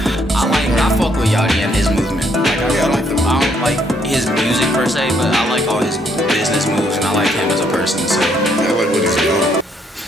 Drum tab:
HH |xxoxxxoxxxoxxxox|xxoxxxoxxxoxxxox|xxoxxxoxxxoxxxox|xxoxxxoxxxoxxxox|
CP |----x-x-----x---|----x-------x---|----x-x-----x---|----x-------x---|
BD |o---o---o---o---|o---o---o---o---|o---o---o---o---|o---o---o---o---|

HH |xxoxxxoxxxoxxxox|
CP |----x-x-----x---|
BD |o---o---o---o---|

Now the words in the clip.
I like. I fuck with Yachty and his movement. Like I Yeah, I really like the don't. I don't like his music per se, but I like all his business moves, and I like him as a person. So Yeah, I like what he's doing.